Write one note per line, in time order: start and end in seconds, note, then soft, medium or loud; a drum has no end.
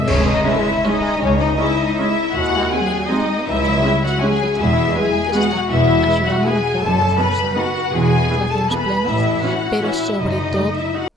0.05 0.39 C#2 medium
0.05 0.23 C#4 medium
0.05 0.24 C#4 loud
0.05 0.15 C#5 loud
0.05 concert bass drum medium
0.05 crash medium
0.25 0.45 D#4 medium
0.25 0.46 D#4 medium
0.25 0.46 D#5 loud
0.44 0.52 G#3 medium
0.44 0.52 C#4 medium
0.44 0.84 E4 medium
0.44 0.84 E5 loud
0.84 0.93 G#3 medium
0.84 0.92 C#4 medium
0.84 1.21 D#4 medium
0.84 1.22 D#5 loud
1.19 1.52 C#2 medium
1.19 1.38 C#4 medium
1.19 1.29 C#4 loud
1.19 1.40 C#5 loud
1.38 1.58 D#4 medium
1.38 1.47 D#4 medium
1.38 1.59 D#5 loud
1.56 1.67 G#3 medium
1.56 1.67 C#4 medium
1.56 1.77 E4 medium
1.56 1.78 E4 medium
1.56 1.79 E5 loud
1.76 1.97 D#4 medium
1.76 1.98 D#4 medium
1.76 1.97 D#5 loud
1.97 2.06 G#3 medium
1.97 2.06 C#4 medium
1.97 2.34 E4 medium
1.97 2.33 E5 loud
2.34 2.65 D#2 medium
2.34 2.71 F#4 medium
2.34 2.71 F#4 loud
2.34 2.71 F#5 loud
2.71 2.79 G#3 medium
2.71 2.79 C4 medium
2.71 3.09 G#4 medium
2.71 3.09 G#5 loud
3.09 3.18 G#3 medium
3.09 3.18 C4 medium
3.09 3.45 D#4 medium
3.09 3.47 D#4 medium
3.09 3.46 D#5 loud
3.46 3.77 C#2 medium
3.46 3.99 C#3 medium
3.46 4.03 E4 loud
3.46 4.04 E4 medium
3.46 4.02 E5 loud
3.83 3.91 G#3 medium
3.83 3.91 C#4 medium
4.03 4.22 F#4 medium
4.03 4.23 F#5 loud
4.21 4.30 G#3 medium
4.21 4.30 C#4 medium
4.21 4.59 G#4 medium
4.21 4.58 G#5 loud
4.58 4.89 E1 medium
4.58 4.89 E2 medium
4.58 4.95 E4 medium
4.58 4.96 E4 medium
4.58 4.95 E5 loud
4.95 5.04 G#3 medium
4.95 5.04 B3 medium
4.95 5.34 G#4 medium
4.95 5.33 G#4 medium
4.95 5.33 G#5 loud
5.33 5.41 G#3 medium
5.33 5.41 B3 medium
5.33 5.69 F#4 medium
5.33 5.70 F#4 medium
5.33 5.69 F#5 loud
5.70 6.00 E1 medium
5.70 6.00 E2 medium
5.70 6.25 E4 medium
5.70 6.26 E4 loud
5.70 6.25 E5 loud
6.06 6.14 G#3 medium
6.06 6.14 B3 medium
6.25 6.45 F#4 medium
6.25 6.46 F#5 loud
6.45 6.53 G#3 medium
6.45 6.53 B3 medium
6.45 6.81 G#4 medium
6.45 6.82 G#4 medium
6.45 6.80 G#5 loud
6.80 7.11 F#1 medium
6.80 7.11 F#2 medium
6.80 7.17 A4 medium
6.80 7.19 A5 loud
7.17 7.25 D#3 medium
7.17 7.25 B3 medium
7.17 7.56 B4 medium
7.17 7.57 B4 medium
7.17 7.56 B5 loud
7.55 7.64 D#3 medium
7.55 7.64 B3 medium
7.55 7.91 F#4 medium
7.55 7.93 F#4 medium
7.55 7.92 F#5 loud
7.92 8.23 E1 medium
7.92 8.23 E2 medium
7.92 8.49 G#4 medium
7.92 8.49 G#5 loud
8.30 8.38 E3 medium
8.30 8.38 B3 medium
8.50 8.68 A4 medium
8.50 8.69 A4 medium
8.50 8.69 A5 loud
8.70 8.78 E3 medium
8.70 8.78 B3 medium
8.70 9.06 B4 medium
8.70 9.07 B4 medium
8.70 9.06 B5 loud
9.06 9.37 A1 medium
9.06 9.37 A2 medium
9.06 9.42 E4 medium
9.06 9.43 E4 medium
9.06 9.43 E5 loud
9.43 9.51 E3 medium
9.43 9.51 C#4 medium
9.43 9.82 F#4 medium
9.43 9.82 F#5 loud
9.82 9.90 E3 medium
9.82 9.91 C#4 medium
9.82 10.18 E4 medium
9.82 10.19 E4 medium
9.82 10.19 E5 medium
10.19 10.50 F#1 medium
10.19 10.50 F#2 medium
10.19 10.76 D#4 medium
10.19 10.77 D#4 medium
10.19 10.76 D#5 loud
10.56 10.64 A3 medium
10.56 10.64 D#4 medium
10.76 10.95 E4 medium
10.76 10.95 E5 medium
10.94 11.02 A3 medium
10.94 11.02 D#4 medium
10.94 11.08 F#4 medium
10.94 11.08 F#5 medium